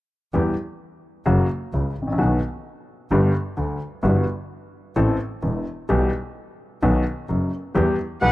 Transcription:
0.33 0.53 E2 medium
0.33 0.53 E3 medium
0.33 0.53 G3 soft
0.33 0.53 B3 soft
0.33 0.53 G4 medium
1.26 1.46 F#1 medium
1.26 1.45 F#2 medium
1.26 1.45 C#3 medium
1.26 1.46 F#3 medium
1.26 1.46 A#3 soft
1.26 1.46 F#4 medium
1.73 1.92 C#2 soft
1.73 1.93 C#2 soft
1.73 1.93 C#3 soft
1.97 2.19 A1 soft
2.02 2.08 G#1 soft
2.07 2.13 A1 soft
2.12 2.18 A#1 medium
2.18 2.38 B1 medium
2.18 2.38 B2 medium
2.18 2.38 D#3 soft
2.18 2.38 F#3 soft
2.18 2.38 B3 soft
2.18 2.38 F#4 medium
3.11 3.31 G1 medium
3.11 3.31 G2 medium
3.11 3.31 D3 medium
3.11 3.31 G3 medium
3.11 3.31 B3 medium
3.11 3.31 G4 medium
3.57 3.77 D2 soft
3.57 3.77 D3 soft
4.03 4.23 G1 medium
4.03 4.23 G2 medium
4.03 4.23 E3 medium
4.03 4.23 G3 soft
4.03 4.23 B3 medium
4.03 4.23 F#4 medium
4.96 5.16 A1 medium
4.96 5.16 A2 medium
4.96 5.16 E3 medium
4.96 5.16 A3 medium
4.96 5.16 C4 medium
4.96 5.16 A4 medium
5.43 5.62 E1 soft
5.43 5.63 E1 soft
5.43 5.62 E2 soft
5.89 6.09 B1 medium
5.89 6.09 B2 medium
5.89 6.09 E3 medium
5.89 6.09 G3 medium
5.89 6.09 B3 soft
5.89 6.09 G4 medium
6.82 7.02 B1 medium
6.82 7.02 B2 medium
6.82 7.02 D#3 medium
6.82 7.02 F#3 soft
6.82 7.02 B3 medium
6.82 7.02 F#4 medium
7.29 7.49 F#1 soft
7.29 7.49 F#2 soft
7.75 7.95 E2 medium
7.75 7.95 E3 medium
7.75 7.95 G3 medium
7.75 7.95 B3 soft
7.75 7.95 G4 medium
8.21 8.31 B1 medium
8.21 8.31 B2 soft
8.21 8.31 E3 soft
8.21 8.31 G3 soft
8.21 8.31 B3 soft
8.21 8.31 G4 soft
8.21 8.31 B4 medium
8.21 8.31 F#5 medium

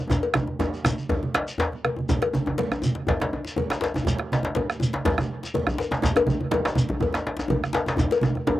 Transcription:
0.10 bombo rim soft
0.10 bombo low medium
0.10 djembe tone loud
0.10 low conga medium
0.10 djembe bass medium
0.10 shekere medium
0.23 cowbell medium
0.23 djembe slap soft
0.34 bombo rim medium
0.34 djembe slap medium
0.34 high conga medium
0.34 djembe tone loud
0.34 shekere soft
0.47 djembe slap soft
0.47 djembe tone medium
0.47 high conga soft
0.59 cowbell soft
0.59 djembe tone medium
0.59 djembe bass medium
0.59 low conga medium
0.59 shekere soft
0.73 high conga soft
0.73 shekere soft
0.84 bombo rim medium
0.84 djembe tone medium
0.84 high conga medium
0.84 djembe tone medium
0.84 shekere medium
0.98 high conga soft
0.98 shekere soft
1.09 bombo low medium
1.09 cowbell soft
1.09 djembe tone loud
1.09 djembe bass medium
1.09 low conga medium
1.23 djembe tone medium
1.23 high conga medium
1.34 bombo rim loud
1.34 djembe slap medium
1.34 djembe slap loud
1.48 djembe slap soft
1.48 shekere soft
1.58 bombo rim soft
1.58 cowbell soft
1.58 djembe slap medium
1.58 djembe tone medium
1.58 djembe bass medium
1.58 low conga soft
1.58 shekere soft
1.72 djembe slap soft
1.72 low conga medium
1.85 bombo rim medium
1.85 cowbell soft
1.85 high conga medium
1.96 djembe tone medium
1.96 high conga medium
2.09 bombo low medium
2.09 djembe tone medium
2.09 djembe bass medium
2.09 low conga medium
2.09 shekere medium
2.22 bombo rim medium
2.22 cowbell medium
2.22 djembe slap medium
2.22 high conga soft
2.33 djembe tone medium
2.33 high conga medium
2.33 shekere soft
2.46 djembe tone medium
2.46 djembe tone loud
2.58 cowbell soft
2.58 djembe slap medium
2.58 low conga medium
2.72 bombo rim medium
2.72 djembe tone medium
2.72 shekere soft
2.82 djembe tone medium
2.82 high conga medium
2.82 shekere medium
2.95 djembe slap medium
3.07 bombo low medium
3.07 cowbell soft
3.07 djembe slap medium
3.07 djembe bass medium
3.07 low conga medium
3.20 bombo rim medium
3.20 djembe slap medium
3.20 djembe tone medium
3.20 high conga medium
3.33 djembe tone medium
3.33 high conga soft
3.45 djembe slap medium
3.45 shekere soft
3.56 cowbell soft
3.56 djembe slap soft
3.56 djembe tone medium
3.56 high conga medium
3.56 low conga medium
3.70 bombo rim medium
3.70 djembe slap medium
3.70 shekere soft
3.81 cowbell soft
3.81 djembe slap medium
3.81 high conga soft
3.81 shekere soft
3.84 djembe slap medium
3.94 djembe tone medium
3.94 high conga medium
3.94 djembe tone medium
3.94 shekere soft
4.05 bombo low medium
4.05 djembe bass medium
4.05 low conga medium
4.05 shekere medium
4.19 bombo rim medium
4.19 djembe slap medium
4.19 high conga soft
4.32 djembe slap medium
4.32 high conga medium
4.32 shekere soft
4.43 djembe slap medium
4.43 djembe tone medium
4.55 cowbell soft
4.55 djembe slap medium
4.55 djembe tone medium
4.55 low conga medium
4.70 bombo rim medium
4.70 shekere soft
4.80 djembe tone medium
4.80 high conga medium
4.80 shekere medium
4.93 djembe slap medium
5.05 bombo low medium
5.05 cowbell soft
5.05 djembe slap medium
5.05 djembe bass medium
5.05 low conga medium
5.18 bombo rim medium
5.18 djembe tone medium
5.18 high conga medium
5.18 shekere soft
5.31 high conga soft
5.43 djembe slap medium
5.43 shekere soft
5.54 cowbell medium
5.54 djembe slap soft
5.54 djembe tone medium
5.54 high conga medium
5.54 low conga medium
5.67 bombo rim medium
5.67 djembe bass loud
5.67 shekere soft
5.78 cowbell soft
5.78 djembe slap medium
5.78 high conga soft
5.78 shekere soft
5.91 djembe slap medium
5.91 djembe tone medium
5.91 high conga medium
5.91 shekere soft
6.02 bombo low loud
6.02 djembe slap medium
6.02 low conga medium
6.02 djembe bass medium
6.02 shekere medium
6.16 bombo rim medium
6.16 cowbell medium
6.16 djembe slap medium
6.16 high conga soft
6.16 djembe tone medium
6.27 high conga medium
6.27 djembe bass medium
6.27 shekere soft
6.40 djembe tone medium
6.51 cowbell medium
6.51 djembe slap medium
6.51 low conga medium
6.65 bombo rim medium
6.65 djembe slap medium
6.65 shekere soft
6.75 djembe tone medium
6.75 high conga medium
6.75 djembe tone medium
6.75 shekere medium
6.89 djembe slap medium
6.89 djembe bass medium
7.00 bombo low medium
7.00 cowbell medium
7.00 djembe bass medium
7.00 low conga medium
7.13 bombo rim medium
7.13 djembe slap medium
7.13 djembe tone medium
7.13 shekere soft
7.26 djembe slap medium
7.26 high conga soft
7.37 djembe slap medium
7.37 djembe tone medium
7.37 shekere soft
7.48 cowbell medium
7.48 djembe slap soft
7.48 djembe tone medium
7.48 high conga medium
7.48 djembe bass medium
7.48 low conga medium
7.64 bombo rim medium
7.64 shekere soft
7.73 cowbell medium
7.73 djembe slap medium
7.73 high conga soft
7.73 shekere soft
7.86 djembe slap medium
7.86 djembe tone medium
7.86 high conga medium
7.86 shekere soft
7.97 bombo rim soft
7.97 bombo low medium
7.97 djembe tone medium
7.97 djembe bass medium
7.97 low conga medium
7.97 shekere soft
8.11 cowbell medium
8.11 djembe slap medium
8.11 shekere soft
8.21 djembe slap soft
8.21 high conga medium
8.21 djembe tone medium
8.21 shekere soft
8.35 bombo rim soft
8.35 djembe slap soft
8.35 djembe tone medium
8.35 high conga soft
8.47 bombo rim soft
8.47 cowbell soft
8.47 djembe slap medium
8.47 high conga soft
8.47 djembe tone loud
8.47 low conga medium

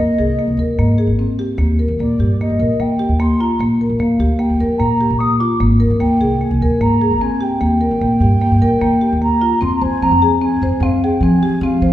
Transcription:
0.00 0.15 D#2 medium
0.00 0.15 A#3 medium
0.00 1.00 D#5 medium
0.18 0.35 C2 medium
0.18 0.35 G#4 medium
0.39 0.55 A#3 medium
0.48 0.56 C2 medium
0.57 0.66 D#2 medium
0.57 0.76 A#4 medium
0.78 1.04 G#2 medium
0.78 0.95 A#3 medium
0.98 1.15 G#4 medium
1.07 1.24 G#1 medium
1.19 1.36 C4 medium
1.39 1.56 G4 medium
1.58 1.83 D#2 medium
1.58 1.75 A#3 medium
1.79 1.96 A#4 medium
1.88 1.97 D#2 medium
1.99 2.16 A#1 medium
1.99 2.17 A#3 medium
1.99 2.37 D5 medium
2.19 2.36 G2 medium
2.19 2.36 G4 medium
2.41 2.57 A#3 medium
2.41 2.82 D#5 medium
2.50 2.58 G2 medium
2.59 2.68 A#1 medium
2.59 2.76 A#4 medium
2.80 3.05 D#3 medium
2.80 2.96 A#3 medium
2.80 3.21 G5 medium
2.99 3.16 G4 medium
3.09 3.26 D#2 medium
3.19 3.37 A#3 medium
3.19 3.41 C6 medium
3.40 3.57 F4 medium
3.40 3.60 A#5 medium
3.59 3.85 A#1 medium
3.59 3.77 A#3 medium
3.81 3.97 A#4 medium
3.90 3.98 A#1 medium
3.99 4.16 F2 medium
3.99 4.17 A#3 medium
3.99 4.40 F5 medium
4.19 4.36 D2 medium
4.19 4.37 G4 medium
4.39 4.56 A#3 medium
4.39 4.79 G5 medium
4.50 4.58 D2 medium
4.60 4.68 F2 medium
4.60 4.77 A#4 medium
4.78 5.05 A#2 medium
4.78 4.97 A#3 medium
4.78 5.20 A#5 medium
5.01 5.17 G4 medium
5.10 5.27 A#1 medium
5.18 5.37 A#3 medium
5.18 5.38 D#6 medium
5.38 5.57 F4 medium
5.38 5.58 D6 medium
5.60 5.85 G#1 medium
5.60 5.77 A#3 medium
5.80 5.97 A#4 medium
5.90 5.99 G#1 medium
5.99 6.17 D#2 medium
5.99 6.17 A#3 medium
5.99 6.43 G5 medium
6.21 6.38 C2 medium
6.21 6.37 G#4 medium
6.41 6.58 A#3 medium
6.41 6.83 G#5 medium
6.51 6.59 C2 medium
6.61 6.70 D#2 medium
6.61 6.78 A#4 medium
6.81 7.06 G#2 medium
6.81 6.98 A#3 medium
6.81 7.23 A#5 medium
7.01 7.18 G#4 medium
7.11 7.28 G#1 medium
7.21 7.38 C4 medium
7.21 7.43 G#5 medium
7.41 7.57 G4 medium
7.41 9.22 G5 medium
7.61 7.86 D#2 medium
7.61 7.78 A#3 medium
7.81 7.98 A#4 medium
7.91 7.99 D#2 medium
8.01 8.18 A#1 medium
8.01 8.18 A#3 medium
8.20 8.37 G2 medium
8.20 8.38 G4 medium
8.42 8.58 A#3 medium
8.51 8.60 G2 medium
8.62 8.70 A#1 medium
8.62 8.78 A#4 medium
8.81 9.06 D#3 medium
8.81 8.98 A#3 medium
9.01 9.18 G4 medium
9.12 9.29 D#2 medium
9.22 9.38 A#3 medium
9.22 9.59 A#5 medium
9.41 9.58 F4 medium
9.61 9.70 F2 medium
9.61 9.78 C4 medium
9.61 9.75 C6 medium
9.76 9.83 A#5 medium
9.82 9.90 F2 medium
9.82 9.98 C5 medium
9.82 10.04 G#5 medium
10.02 10.10 F3 medium
10.02 10.19 C4 medium
10.02 10.24 A#5 medium
10.11 10.53 F2 medium
10.22 10.39 G#4 medium
10.22 10.41 G#5 medium
10.42 10.58 C4 medium
10.42 10.83 G#5 medium
10.62 10.70 F2 medium
10.62 10.79 C5 medium
10.80 10.98 F2 medium
10.80 10.99 C4 medium
10.80 11.05 F5 medium
11.03 11.20 G#4 medium
11.03 11.24 G5 medium
11.21 11.38 F3 medium
11.21 11.39 C4 medium
11.21 11.62 G#5 medium
11.43 11.59 G4 medium
11.61 11.78 F3 loud
11.61 11.79 C4 medium
11.61 11.92 F5 medium
11.82 11.92 F3 medium
11.82 11.92 C5 medium

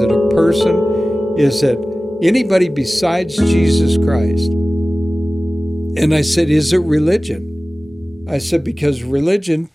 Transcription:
0.00 0.28 G#3 soft
0.00 0.28 A3 soft
0.00 0.29 F#4 soft
0.00 3.42 B4 medium
0.00 3.42 C#5 medium
0.10 0.58 G#4 medium
0.61 2.77 A4 medium
3.38 7.86 E2 medium
3.38 7.83 G#3 medium
3.38 7.85 B3 medium
3.38 7.87 E4 medium
3.43 7.88 G#4 medium

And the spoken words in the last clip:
it a person? Is it anybody besides Jesus Christ? And I said, Is it religion? I said, Because religion,